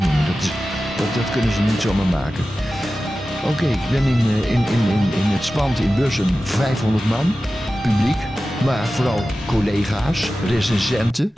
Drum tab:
CC |x---x---x---x---|x-x-x-x-x-x-x-x-|x-x-x-x-x-x-x-x-|x-x-x-x-x-x-x-x-|
SD |--------o-----oo|-------oo-------|--------o-------|--------o-------|
T1 |----------------|----------------|----------------|----------------|
T2 |----------------|----------------|----------------|----------------|
FT |----------------|----------------|----------------|----------------|
BD |o-----------o---|o-o---o---------|o-o---o---------|o-o---o---------|

CC |x-x-x-x-x-x-----|x-x-x-x-x-x-x-x-|
SD |--------o---o---|--------o-------|
T1 |-------------o--|----------------|
T2 |--------------o-|----------------|
FT |---------------o|----------------|
BD |o-o---o---------|o-o---o---------|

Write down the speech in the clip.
nummer. Dat, is, dat, dat kunnen ze niet zomaar maken. Oké, ik ben in, eh, in, in, in, in het spand in Bussum 500 man, publiek. Maar vooral collega's, recensenten.